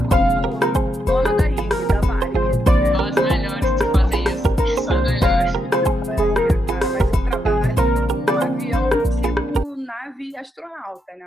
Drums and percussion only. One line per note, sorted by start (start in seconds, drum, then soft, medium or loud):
0.11 kick loud
0.11 high agogo medium
0.11 shaker medium
0.30 shaker medium
0.62 cross-stick loud
0.62 high agogo medium
0.62 shaker medium
0.75 kick medium
0.75 low woodblock medium
0.75 shaker medium
0.94 shaker medium
1.07 high agogo medium
1.07 shaker medium
1.25 cross-stick loud
1.25 shaker soft
1.39 kick loud
1.39 shaker medium
1.57 high agogo medium
1.57 shaker medium
1.71 cross-stick loud
1.71 open hi-hat medium
1.89 kick loud
1.89 shaker medium
2.03 kick loud
2.03 high agogo medium
2.03 shaker medium
2.21 shaker soft
2.53 mid tom medium
2.53 shaker medium
2.66 kick loud
2.66 high agogo medium
2.66 shaker medium
2.85 shaker medium
3.17 cross-stick loud
3.17 high agogo medium
3.17 shaker medium
3.30 kick medium
3.30 low woodblock medium
3.30 shaker medium
3.49 shaker medium
3.62 high agogo medium
3.62 shaker medium
3.81 cross-stick loud
3.81 shaker soft
3.94 kick loud
3.94 shaker medium
4.12 high agogo medium
4.12 shaker medium
4.26 cross-stick loud
4.26 open hi-hat medium
4.44 kick loud
4.44 shaker medium
4.58 kick loud
4.58 high agogo medium
4.58 shaker medium
4.77 shaker soft
5.08 mid tom medium
5.08 shaker medium
5.22 kick loud
5.22 high agogo medium
5.22 shaker medium
5.41 shaker medium
5.72 cross-stick loud
5.72 high agogo medium
5.72 shaker medium
5.85 kick medium
5.85 low woodblock medium
5.85 shaker medium
6.04 shaker medium
6.18 high agogo medium
6.18 shaker medium
6.36 cross-stick loud
6.36 shaker soft
6.50 kick loud
6.50 shaker medium
6.68 high agogo medium
6.68 shaker medium
6.81 cross-stick loud
6.81 open hi-hat medium
7.00 kick loud
7.00 shaker medium
7.13 kick loud
7.13 high agogo medium
7.13 shaker medium
7.32 shaker soft
7.64 mid tom medium
7.64 shaker medium
7.77 high agogo medium
7.77 shaker medium
7.96 shaker medium
8.09 shaker medium
8.28 cross-stick loud
8.28 high agogo medium
8.28 shaker medium
8.41 low woodblock medium
8.41 shaker medium
8.60 shaker medium
8.73 high agogo medium
8.73 shaker medium
8.91 cross-stick loud
8.91 shaker soft
9.05 shaker medium
9.23 high agogo medium
9.23 shaker medium
9.37 cross-stick loud
9.55 shaker medium